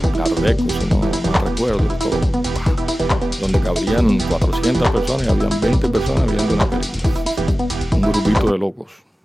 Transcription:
0.04 E3 B3 G4, kick, closed hi-hat, tambourine
0.15 E1 E4, closed hi-hat, tambourine
0.25 E4, open hi-hat, ride, tambourine
0.37 E1 E3 B3 G4, closed hi-hat, tambourine
0.47 G3, kick, closed hi-hat, tambourine
0.59 B3, closed hi-hat, tambourine
0.69 E1 E3 B3 G4, open hi-hat, ride, tambourine
0.80 E1, closed hi-hat, tambourine
0.91 E3, kick, closed hi-hat, tambourine
1.02 E1 E3 B3 E4 G4, closed hi-hat, tambourine
1.13 E4, open hi-hat, ride, tambourine
1.24 E1 E3 B3 G4, closed hi-hat, tambourine
1.35 G3, kick, clap, closed hi-hat, tambourine
1.46 E1 E3 B3 G4, closed hi-hat, tambourine
1.57 open hi-hat, ride, tambourine
1.68 E1, closed hi-hat, tambourine
1.73 closed hi-hat
1.79 E3 B3 G4, kick, closed hi-hat, tambourine
1.90 E1 E4, closed hi-hat, tambourine
2.01 E4, open hi-hat, ride, tambourine
2.12 E1 E3 B3 G4, closed hi-hat, tambourine
2.23 G3, kick, closed hi-hat, tambourine
2.34 B3, closed hi-hat, tambourine
2.44 E1 E3 B3 G4, open hi-hat, ride, tambourine
2.56 E1, closed hi-hat, tambourine
2.66 E3, kick, closed hi-hat, tambourine
2.78 E1 E3 B3 E4 G4, open hi-hat, tambourine
2.88 E4, open hi-hat, ride, tambourine
2.99 E1 E3 B3 G4, closed hi-hat, tambourine
3.10 G3, kick, clap, closed hi-hat, tambourine
3.21 E1 E3 B3 G4, closed hi-hat, tambourine
3.32 open hi-hat, ride, tambourine
3.43 E1, closed hi-hat, tambourine
3.49 closed hi-hat
3.54 E3 B3 G4, kick, closed hi-hat, tambourine
3.65 E1 E4, closed hi-hat, tambourine
3.76 E4, open hi-hat, ride, tambourine
3.87 E1 E3 B3 G4, closed hi-hat, tambourine
3.98 G3, kick, closed hi-hat, tambourine
4.09 B3, closed hi-hat, tambourine
4.20 E1 E3 B3 G4, open hi-hat, ride, tambourine
4.31 E1, closed hi-hat, tambourine
4.42 E3, kick, closed hi-hat, tambourine
4.53 E1 E3 B3 E4 G4, closed hi-hat, tambourine
4.63 E4, open hi-hat, ride, tambourine
4.75 E1 E3 B3 G4, closed hi-hat, tambourine
4.85 G3, kick, clap, closed hi-hat, tambourine
4.97 E1 E3 B3 G4, closed hi-hat, tambourine
5.07 open hi-hat, ride, tambourine
5.18 E1, closed hi-hat, tambourine
5.24 closed hi-hat
5.29 E3 B3 G4, kick, closed hi-hat, tambourine
5.40 E1 E4, closed hi-hat, tambourine
5.51 E4, open hi-hat, ride, tambourine
5.62 E1 E3 B3 G4, closed hi-hat, tambourine
5.73 G3, kick, closed hi-hat, tambourine
5.84 B3, closed hi-hat, tambourine
5.95 E1 E3 B3 G4, open hi-hat, ride, tambourine
6.06 E1, closed hi-hat, tambourine
6.17 E3, kick, closed hi-hat, tambourine
6.28 E1 E3 B3 E4 G4, open hi-hat, tambourine
6.39 E3 B3 E4 G4, open hi-hat, ride, tambourine
6.50 E1 E3, closed hi-hat, tambourine
6.61 G3, kick, clap, closed hi-hat, tambourine
6.72 E1 E3 B3 G4, closed hi-hat, tambourine
6.83 open hi-hat, ride, tambourine
6.94 E1, closed hi-hat, tambourine
6.99 closed hi-hat
7.04 E3 B3 G4, kick, closed hi-hat, tambourine
7.16 E1 E4, closed hi-hat, tambourine
7.26 E4, open hi-hat, ride, tambourine
7.37 E1 E3 B3 G4, closed hi-hat, tambourine
7.48 G3, kick, closed hi-hat, tambourine
7.59 B3, closed hi-hat, tambourine
7.70 E1 E3 B3 G4, open hi-hat, ride, tambourine
7.81 E1, closed hi-hat, tambourine
7.92 E3, kick, closed hi-hat, tambourine
8.03 E1 E3 B3 E4 G4, closed hi-hat, tambourine
8.14 E4, open hi-hat, ride, tambourine
8.25 E1 E3 B3 G4, closed hi-hat, tambourine
8.36 G3, kick, clap, closed hi-hat, tambourine
8.47 E1 E3 B3 G4, closed hi-hat, tambourine

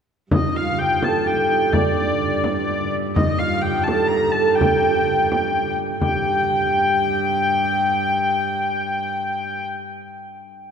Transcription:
0.31 G2 D#4 D#5, frame drum
0.54 F4 F5
0.78 G4 G5, frame drum
1.01 A4 A5, frame drum
1.25 G4 G5
1.50 D#4
1.73 D4 D5, frame drum
2.20 frame drum
2.44 frame drum
3.15 D#4 D#5, frame drum
3.38 F4 F5
3.61 G4 G5, frame drum
3.83 A5
3.88 A4, frame drum
4.07 A#4 A#5
4.31 A4 A5
4.55 G4 G5
4.61 frame drum
5.32 frame drum
6.01 G2 G4 G5, frame drum

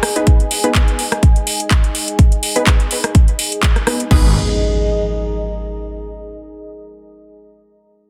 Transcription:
Already playing: G#4 D#5 G#5
0.03 cross-stick, open hi-hat
0.16 B3 D#4 G#4 B4, closed hi-hat
0.27 kick, closed hi-hat
0.40 closed hi-hat
0.51 open hi-hat
0.64 B3 D#4 G#4 B4, closed hi-hat
0.75 kick, clap, closed hi-hat
0.88 closed hi-hat
0.99 open hi-hat
1.12 cross-stick, closed hi-hat
1.23 kick, closed hi-hat
1.36 closed hi-hat
1.47 open hi-hat
1.60 closed hi-hat
1.71 kick, clap, closed hi-hat
1.84 closed hi-hat
1.95 open hi-hat
2.08 closed hi-hat
2.19 kick, closed hi-hat
2.32 closed hi-hat
2.43 open hi-hat
2.56 B3 D#4 G#4 B4, closed hi-hat
2.67 kick, clap, closed hi-hat
2.80 closed hi-hat
2.91 open hi-hat
3.04 cross-stick, closed hi-hat
3.15 kick, closed hi-hat
3.28 closed hi-hat
3.39 open hi-hat
3.52 closed hi-hat
3.63 kick, clap, closed hi-hat
3.76 cross-stick, closed hi-hat
3.87 B3 D#4 G#4 B4, cross-stick, open hi-hat
4.00 closed hi-hat
4.11 G#1 B3 D#4 G#4 B4, kick, crash, impact
4.19 D#5
4.26 A#5

